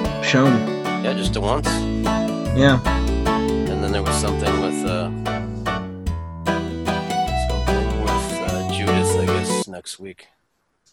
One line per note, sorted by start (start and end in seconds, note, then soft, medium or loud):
0.00 0.26 D4 medium
0.04 0.95 D3 medium
0.04 0.82 D3 medium
0.04 0.63 A3 medium
0.04 0.81 C#5 medium
0.04 0.82 C#5 medium
0.27 0.44 D4 medium
0.45 0.67 F#3 medium
0.45 0.55 A3 medium
0.45 0.67 A3 medium
0.45 0.66 D4 medium
0.45 0.67 D4 loud
0.45 0.55 F#4 medium
0.45 0.66 F#4 loud
0.45 0.55 D5 medium
0.45 0.55 F#5 medium
0.67 0.84 D4 medium
0.67 0.85 D4 medium
0.67 0.85 F#4 medium
0.84 1.23 F#3 loud
0.84 0.95 A3 medium
0.84 1.24 A3 loud
0.84 1.06 D4 medium
0.84 1.24 D4 loud
0.84 0.95 F#4 loud
0.84 1.24 F#4 medium
0.84 0.95 D5 loud
0.84 0.96 F#5 loud
1.07 1.25 D4 medium
1.25 2.15 A1 medium
1.25 2.02 A2 medium
1.64 2.02 E3 medium
1.64 2.03 A3 loud
1.64 1.75 A3 medium
1.64 1.76 A3 medium
1.64 2.04 C#4 medium
1.64 1.76 C#4 medium
1.64 1.75 E4 medium
1.64 2.04 E4 loud
1.64 1.76 E4 medium
1.64 1.75 C#5 medium
1.64 1.75 A5 loud
2.04 2.43 E3 loud
2.04 2.43 A3 loud
2.04 2.16 A3 medium
2.04 2.44 C#4 loud
2.04 2.16 C#4 medium
2.04 2.16 E4 medium
2.04 2.44 E4 loud
2.04 2.16 E4 medium
2.04 2.16 C#5 loud
2.04 2.27 E5 medium
2.04 2.16 A5 loud
2.28 2.46 D5 medium
2.45 2.76 E1 medium
2.45 3.22 E2 medium
2.45 2.67 C#5 medium
2.69 2.86 B4 medium
2.84 3.20 B1 medium
2.84 3.23 E3 medium
2.84 2.95 A3 medium
2.84 3.24 A3 loud
2.84 2.96 A3 medium
2.84 3.24 C#4 loud
2.84 2.96 C#4 medium
2.84 2.95 E4 loud
2.84 3.25 E4 loud
2.84 2.96 E4 medium
2.84 3.07 A4 medium
2.84 2.96 C#5 medium
2.84 2.96 A5 loud
3.07 3.25 G4 medium
3.25 3.60 C#2 medium
3.25 3.64 E3 medium
3.25 3.35 A3 loud
3.25 3.64 A3 loud
3.25 3.36 A3 medium
3.25 3.36 C#4 medium
3.25 3.65 C#4 medium
3.25 3.36 E4 medium
3.25 3.65 E4 loud
3.25 3.48 A4 medium
3.25 3.36 C#5 loud
3.25 3.36 A5 loud
3.48 3.66 G4 medium
3.66 4.56 D2 medium
3.66 4.05 D3 medium
3.66 3.88 F#4 medium
3.88 4.05 G4 medium
4.06 4.44 D3 loud
4.06 4.16 A3 medium
4.06 4.45 A3 medium
4.06 4.16 D4 medium
4.06 4.45 D4 medium
4.06 4.16 F#4 medium
4.06 4.46 F#4 medium
4.06 4.27 A4 loud
4.06 4.16 D5 loud
4.06 4.16 F#5 loud
4.27 4.45 G4 medium
4.46 4.84 D3 medium
4.46 4.56 A3 medium
4.46 4.85 A3 loud
4.46 4.56 D4 medium
4.46 4.85 D4 loud
4.46 4.56 F#4 medium
4.46 5.63 F#4 medium
4.46 4.85 F#4 loud
4.46 4.56 D5 loud
4.46 4.56 F#5 loud
4.86 5.76 A1 medium
4.86 5.63 A2 medium
5.25 5.64 G2 medium
5.25 5.36 A3 medium
5.25 5.36 D4 medium
5.25 5.36 F#4 medium
5.25 5.36 D5 medium
5.25 5.36 F#5 loud
5.66 6.04 F#2 medium
5.66 5.76 A3 medium
5.66 5.77 D4 medium
5.66 5.76 F#4 medium
5.66 5.76 D5 loud
5.66 5.76 F#5 loud
6.06 6.96 E2 medium
6.06 6.83 E2 medium
6.46 6.67 E3 medium
6.46 6.68 G3 medium
6.46 6.57 G3 medium
6.46 6.56 B3 medium
6.46 6.68 B3 medium
6.46 6.57 B3 medium
6.46 6.56 E4 medium
6.46 6.67 E4 loud
6.46 6.57 E4 medium
6.46 6.56 B4 medium
6.46 6.57 G5 loud
6.68 6.85 B3 soft
6.68 6.86 E4 medium
6.85 7.24 E3 medium
6.85 7.25 G3 medium
6.85 6.97 G3 medium
6.85 7.25 B3 loud
6.85 6.97 B3 medium
6.85 6.96 E4 loud
6.85 7.25 E4 loud
6.85 6.97 E4 medium
6.85 6.97 B4 loud
6.85 7.07 G5 medium
6.85 6.97 G5 loud
6.85 7.09 G5 medium
7.09 7.26 F#5 medium
7.09 7.27 F#5 loud
7.27 8.17 B1 medium
7.27 8.04 B2 medium
7.27 7.48 E5 medium
7.27 7.49 E5 medium
7.49 7.67 B4 medium
7.49 7.66 B4 medium
7.66 8.05 E3 medium
7.66 7.77 G3 medium
7.66 8.06 G3 loud
7.66 7.77 B3 medium
7.66 8.06 B3 loud
7.66 7.77 E4 medium
7.66 8.07 E4 loud
7.66 7.89 G4 medium
7.66 7.88 G4 medium
7.66 7.77 B4 loud
7.66 7.77 G5 medium
7.90 8.10 E4 medium
7.90 8.07 E4 medium
8.06 8.28 E3 medium
8.06 8.17 G3 medium
8.06 8.29 G3 loud
8.06 8.16 B3 medium
8.06 8.18 B3 medium
8.06 8.29 B3 loud
8.06 8.17 E4 loud
8.06 8.18 E4 medium
8.06 8.28 E4 loud
8.06 8.29 G4 medium
8.06 8.17 B4 loud
8.06 8.17 G5 loud
8.29 8.47 B3 medium
8.29 8.48 E4 medium
8.29 8.48 E4 loud
8.29 8.47 E4 medium
8.46 9.37 F#2 medium
8.46 9.24 F#2 medium
8.46 8.69 F#4 medium
8.69 8.87 G4 medium
8.69 8.86 G4 medium
8.87 9.25 F#3 medium
8.87 8.97 A3 medium
8.87 9.26 A3 medium
8.87 8.97 A3 medium
8.87 8.98 D4 medium
8.87 9.26 D4 loud
8.87 8.97 F#4 medium
8.87 9.26 F#4 loud
8.87 9.09 A4 medium
8.87 9.12 A4 medium
8.87 8.97 D5 loud
8.87 8.97 F#5 medium
9.09 9.27 A#4 loud
9.09 9.27 A#4 medium
9.27 9.62 F#3 loud
9.27 9.37 A3 loud
9.27 9.38 A3 medium
9.27 9.62 A3 loud
9.27 9.38 D4 medium
9.27 9.62 D4 medium
9.27 9.37 F#4 medium
9.27 9.62 F#4 loud
9.27 9.48 A4 medium
9.27 9.49 A4 medium
9.27 9.37 D5 loud
9.27 9.37 F#5 loud
9.49 9.62 B4 medium
9.49 9.62 B4 loud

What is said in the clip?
shown. yeah, just the once. Yeah. And then there was something with uh, something with uh, Judith, I guess, next week,